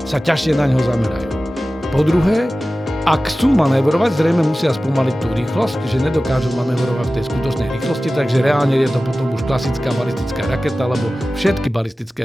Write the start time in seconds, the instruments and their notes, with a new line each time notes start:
Already playing: bass clarinet C2, grand piano G2 C4 D#4 G4 C5
0.00 closed hi-hat
0.15 closed hi-hat
0.26 grand piano C4 D#4 G4 C5, closed hi-hat
0.41 bass clarinet C2, closed hi-hat
0.52 bass clarinet C2, grand piano C4 D#4 G4 C5, snare, closed hi-hat
0.78 bass clarinet C2, grand piano C4 D#4 G4 C5, closed hi-hat
0.93 closed hi-hat
1.04 bass clarinet C2, grand piano C4 D#4 G4 C5, kick, closed hi-hat
1.20 closed hi-hat
1.30 bass clarinet C2, grand piano C4 D#4 G4 C5, kick, closed hi-hat
1.46 closed hi-hat
1.56 bass clarinet C2, grand piano C4 D#4 G4 C5, snare, closed hi-hat
1.83 bass clarinet G2, grand piano C4 D#4 G4 C5, kick, closed hi-hat
1.98 closed hi-hat
2.09 bass clarinet G#2, grand piano G#2 D#3 C4 D#4 G#4 A#4, kick, closed hi-hat
2.23 closed hi-hat
2.35 grand piano C4 D#4 G#4 A#4, closed hi-hat
2.50 bass clarinet G#2, closed hi-hat
2.61 bass clarinet G#2, grand piano C4 D#4 G#4 A#4, snare, closed hi-hat
2.86 bass clarinet G#2, grand piano C4 D#4 G#4 A#4, kick, closed hi-hat
3.02 closed hi-hat
3.12 bass clarinet G#2, grand piano C4 D#4 G#4 A#4, kick, closed hi-hat
3.29 closed hi-hat
3.38 bass clarinet G#2, grand piano C4 D#4 G#4 A#4, kick, closed hi-hat
3.55 closed hi-hat
3.65 bass clarinet G#2, grand piano C4 D#4 G#4 A#4, snare, closed hi-hat
3.91 bass clarinet G2, grand piano C4 D#4 G#4 A#4, closed hi-hat
4.06 closed hi-hat
4.16 grand piano G#2 D#3 C4 D#4 G#4 A#4, bass clarinet G#2, snare, closed hi-hat
4.32 snare, closed hi-hat
4.43 grand piano C4 D#4 G#4 A#4, snare, closed hi-hat
4.58 snare, closed hi-hat
4.69 bass clarinet G#2, grand piano C4 D#4 G#4 A#4, closed hi-hat, high tom
4.84 closed hi-hat, high tom
4.94 bass clarinet G#2, grand piano C4 D#4 G#4 A#4, closed hi-hat, high tom
5.10 closed hi-hat, mid tom
5.21 bass clarinet G#2, grand piano C4 D#4 G#4 A#4, kick, closed hi-hat, mid tom
5.36 closed hi-hat, mid tom
5.46 bass clarinet G#2, grand piano G#3 C4 D#4 G#4 A#4, closed hi-hat, mid tom
5.61 grand piano G#3 G#4, closed hi-hat, mid tom
5.73 bass clarinet G#2, grand piano A#3 C4 D#4 G#4 A#4 C5, closed hi-hat, mid tom
5.88 closed hi-hat, floor tom
5.99 bass clarinet B2, grand piano C4 D#4 G#4 A#4, closed hi-hat, floor tom
6.14 grand piano C4 C5, closed hi-hat, floor tom
6.25 bass clarinet C3, steel-string acoustic guitar C3 G3 A#3 E4 G4, grand piano C4 C5, analog synth pad A#4 E5 C6, kick, closed hi-hat, crash, tambourine
6.51 bass clarinet C3, grand piano E3 G3 A#3, steel-string acoustic guitar A#3 E4 G4, closed hi-hat, tambourine
6.77 steel-string acoustic guitar C3 G3 A#3 E4 G4, bass clarinet C3, grand piano A#3 A#4, snare, closed hi-hat, tambourine
7.04 bass clarinet C3, steel-string acoustic guitar A#3 E4 G4, kick, closed hi-hat, tambourine
7.29 bass clarinet C3, steel-string acoustic guitar G3 A#3 E4 G4, grand piano A#3 A#4, kick, closed hi-hat, tambourine
7.55 bass clarinet C3, steel-string acoustic guitar A#3 E4 G4, kick, closed hi-hat
7.70 grand piano C4 C5
7.81 steel-string acoustic guitar C3 G3 A#3 E4 G4, bass clarinet C3, grand piano C4 C5, snare, closed hi-hat, tambourine
8.07 bass clarinet B2, steel-string acoustic guitar A#3 E4 G4, grand piano E4 E5, closed hi-hat, tambourine
8.33 steel-string acoustic guitar C3 G3 A#3 E4 G4, bass clarinet C3, closed hi-hat, tambourine
8.59 bass clarinet C3, grand piano E3 G3 A#3, steel-string acoustic guitar A#3 E4 G4, closed hi-hat, tambourine
8.86 steel-string acoustic guitar C3 G3 A#3 E4 G4, bass clarinet C3, snare, closed hi-hat, tambourine
9.12 bass clarinet C3, steel-string acoustic guitar A#3 E4 G4, closed hi-hat, tambourine
9.39 bass clarinet C3, steel-string acoustic guitar G3 A#3 E4 G4, kick, closed hi-hat
9.63 bass clarinet C3, grand piano E3 G3 A#3 G4, steel-string acoustic guitar A#3 E4 G4, kick, closed hi-hat
9.79 grand piano G3 G4
9.89 steel-string acoustic guitar C3 G3 A#3 E4 G4, bass clarinet C3, grand piano A#3 A#4, snare, closed hi-hat, tambourine
10.17 bass clarinet F#2, steel-string acoustic guitar A#3 E4 G4, kick, closed hi-hat, tambourine
10.31 grand piano C4 C5
10.42 steel-string acoustic guitar G2 D3 G3 B3 D4 G4, bass clarinet G2, grand piano C#4 C#5, analog synth pad B4 G5, kick, closed hi-hat, tambourine
10.68 bass clarinet G2, steel-string acoustic guitar G3 B3 D4 G4, closed hi-hat, tambourine
10.94 steel-string acoustic guitar G2 D3 G3 B3 D4 G4, bass clarinet G2, grand piano B3 B4, snare, closed hi-hat, tambourine
11.20 grand piano D3 G3 B3, steel-string acoustic guitar G3 B3 D4 G4, kick, closed hi-hat, tambourine
11.46 bass clarinet G2, steel-string acoustic guitar G3 B3 D4 G4, grand piano D4 D5, kick, closed hi-hat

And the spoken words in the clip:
sa ťažšie na ňo zamerajú. Po druhé, ak chcú manévrovať, zrejme musia spomaliť tú rýchlosť, že nedokážu manévrovať v tej skutočnej rýchlosti, takže reálne je to potom už klasická balistická raketa, lebo všetky balistické